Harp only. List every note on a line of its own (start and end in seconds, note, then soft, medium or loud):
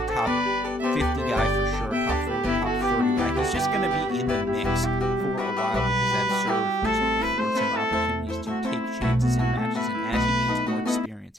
0.00 0.26 B3 medium
0.00 2.52 D4 medium
0.00 0.51 F#4 medium
0.09 0.63 A4 medium
0.26 0.81 B3 medium
0.45 0.99 G4 medium
0.63 1.17 A4 medium
0.82 1.90 B3 medium
1.00 1.54 G4 medium
1.17 1.72 A4 medium
1.54 2.80 G4 medium
1.72 2.26 A4 medium
1.91 2.43 B3 medium
2.27 4.46 A4 medium
2.44 2.99 B3 medium
2.62 3.17 E4 medium
2.81 3.35 G4 medium
2.99 4.09 B3 medium
3.17 3.72 E4 medium
3.35 3.90 G4 medium
3.72 4.82 E4 medium
3.91 4.46 G4 medium
4.09 7.07 B3 medium
4.47 5.07 G4 medium
4.64 5.19 G3 medium
4.82 5.37 E4 medium
5.01 5.26 F#4 medium
5.20 5.72 G3 medium
5.38 6.45 E4 medium
5.56 5.79 F#4 medium
5.73 6.27 G3 medium
6.10 6.34 F#4 medium
6.28 6.87 G3 medium
6.45 7.19 E4 medium
6.65 9.08 F#4 medium
6.82 7.37 A3 medium
7.01 7.54 C4 medium
7.19 7.73 E4 medium
7.37 7.91 A3 medium
7.55 8.64 C4 medium
7.73 8.26 E4 medium
7.91 8.46 A3 medium
8.27 8.83 E4 medium
8.46 9.01 A3 medium
8.64 9.27 C4 medium
8.84 9.39 E4 medium
9.02 9.58 A3 medium
9.21 9.75 B3 medium
9.39 9.94 E4 medium
9.58 10.12 A3 medium
9.76 10.85 B3 medium
9.95 10.54 E4 medium
10.12 10.66 A3 medium
10.48 11.04 D#4 medium
10.67 11.06 A3 medium
10.85 11.06 B3 medium